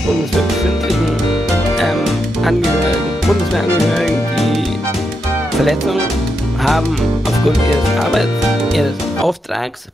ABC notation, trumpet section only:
X:1
M:4/4
L:1/8
Q:"Swing" 1/4=208
K:Gm
V:1 name="Trumpet section"
z8 | z2 [GBdf]3 z3 | z2 [GBdf]3 z3 | z [GBdf] z3 [GBdg]3 |
z [Bceg] z2 [Bceg]3 z | z [^A^c=eg] z6 | z6 [Bdfg] z | z2 [Bdfg] z4 [Bdeg] |]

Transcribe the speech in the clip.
Bundeswehr befindlichen ähm, Angehörigen, Bundeswehrangehörigen, die Verletzungen haben aufgrund ihres Arbeits, ihres Auftrags